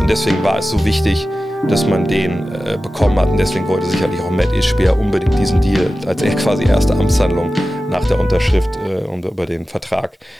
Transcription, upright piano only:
0, 0, Header, 1, 2, 480
1, 0, Start_track
1, 0, Key_signature, 1, "major"
1, 0, Tempo, 909091
1, 1595, Time_signature, 4, 2, 24, 8
1, 4683, End_track
2, 0, Start_track
2, 0, Title_t, "Upright piano"
2, 0, Program_c, 0, 0
2, 0, Control_c, 0, 64, 127
2, 0, Note_on_c, 0, 51, 78
2, 0, Note_on_c, 0, 55, 71
2, 0, Note_on_c, 0, 58, 70
2, 0, Note_on_c, 0, 62, 72
2, 0, Note_on_c, 0, 65, 73
2, 0, Note_on_c, 0, 67, 84
2, 572, Note_off_c, 0, 51, 0
2, 576, Note_off_c, 0, 55, 0
2, 581, Note_off_c, 0, 58, 0
2, 586, Note_off_c, 0, 62, 0
2, 591, Note_off_c, 0, 67, 0
2, 860, Note_on_c, 0, 51, 74
2, 869, Note_on_c, 0, 55, 68
2, 879, Note_on_c, 0, 58, 65
2, 889, Note_on_c, 0, 62, 64
2, 901, Note_off_c, 0, 65, 0
2, 901, Note_on_c, 0, 65, 83
2, 1546, Note_off_c, 0, 51, 0
2, 1550, Note_off_c, 0, 55, 0
2, 1556, Note_off_c, 0, 58, 0
2, 1561, Note_off_c, 0, 62, 0
2, 1566, Note_off_c, 0, 65, 0
2, 1581, Note_on_c, 0, 50, 72
2, 1590, Note_on_c, 0, 55, 66
2, 1601, Note_on_c, 0, 57, 65
2, 1602, Control_c, 0, 64, 0
2, 1611, Note_on_c, 0, 59, 66
2, 1620, Note_on_c, 0, 66, 81
2, 1695, Control_c, 0, 64, 127
2, 2493, Note_off_c, 0, 50, 0
2, 2498, Note_off_c, 0, 55, 0
2, 2503, Note_off_c, 0, 57, 0
2, 2508, Note_off_c, 0, 59, 0
2, 2512, Note_off_c, 0, 66, 0
2, 2777, Note_on_c, 0, 50, 65
2, 2787, Note_on_c, 0, 55, 59
2, 2798, Note_on_c, 0, 57, 56
2, 2807, Note_on_c, 0, 59, 61
2, 2818, Note_on_c, 0, 78, 70
2, 3238, Note_off_c, 0, 50, 0
2, 3243, Note_off_c, 0, 55, 0
2, 3249, Note_off_c, 0, 57, 0
2, 3253, Note_off_c, 0, 59, 0
2, 3259, Note_off_c, 0, 78, 0
2, 3259, Note_on_c, 0, 50, 73
2, 3270, Note_on_c, 0, 55, 67
2, 3279, Note_on_c, 0, 57, 69
2, 3289, Note_on_c, 0, 59, 66
2, 3300, Note_on_c, 0, 62, 77
2, 3489, Note_off_c, 0, 50, 0
2, 3497, Note_on_c, 0, 50, 72
2, 3499, Note_off_c, 0, 55, 0
2, 3503, Note_off_c, 0, 57, 0
2, 3508, Note_off_c, 0, 59, 0
2, 3508, Note_on_c, 0, 55, 61
2, 3514, Note_off_c, 0, 62, 0
2, 3517, Note_on_c, 0, 57, 63
2, 3527, Note_on_c, 0, 59, 65
2, 3538, Note_on_c, 0, 62, 66
2, 3567, Note_off_c, 0, 62, 0
2, 3572, Note_on_c, 0, 64, 78
2, 4411, Note_off_c, 0, 50, 0
2, 4417, Note_off_c, 0, 55, 0
2, 4421, Note_off_c, 0, 57, 0
2, 4426, Note_off_c, 0, 59, 0
2, 4448, Note_off_c, 0, 64, 0
2, 4683, End_track
0, 0, End_of_file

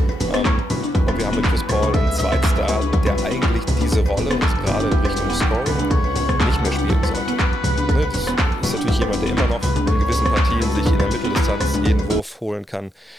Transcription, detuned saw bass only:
0, 0, Header, 1, 2, 480
1, 0, Start_track
1, 0, Tempo, 495868
1, 918, Time_signature, 4, 2, 24, 8
1, 11807, End_track
2, 0, Start_track
2, 0, Title_t, "Detuned saw bass"
2, 0, Program_c, 0, 39
2, 0, Note_on_c, 0, 37, 95
2, 158, Note_off_c, 0, 37, 0
2, 198, Note_on_c, 0, 28, 87
2, 389, Note_off_c, 0, 28, 0
2, 917, Note_on_c, 0, 28, 100
2, 1480, Note_off_c, 0, 28, 0
2, 1639, Note_on_c, 0, 37, 96
2, 3039, Note_off_c, 0, 37, 0
2, 3560, Note_on_c, 0, 37, 95
2, 3999, Note_off_c, 0, 37, 0
2, 4039, Note_on_c, 0, 28, 88
2, 4229, Note_off_c, 0, 28, 0
2, 4277, Note_on_c, 0, 31, 98
2, 4718, Note_off_c, 0, 31, 0
2, 4757, Note_on_c, 0, 28, 106
2, 5321, Note_off_c, 0, 28, 0
2, 5480, Note_on_c, 0, 37, 95
2, 6879, Note_off_c, 0, 37, 0
2, 7397, Note_on_c, 0, 37, 97
2, 7838, Note_off_c, 0, 37, 0
2, 7877, Note_on_c, 0, 28, 88
2, 8068, Note_off_c, 0, 28, 0
2, 8597, Note_on_c, 0, 28, 106
2, 9161, Note_off_c, 0, 28, 0
2, 9318, Note_on_c, 0, 37, 96
2, 10719, Note_off_c, 0, 37, 0
2, 11237, Note_on_c, 0, 37, 95
2, 11678, Note_off_c, 0, 37, 0
2, 11717, Note_on_c, 0, 28, 83
2, 11807, Note_off_c, 0, 28, 0
2, 11807, End_track
0, 0, End_of_file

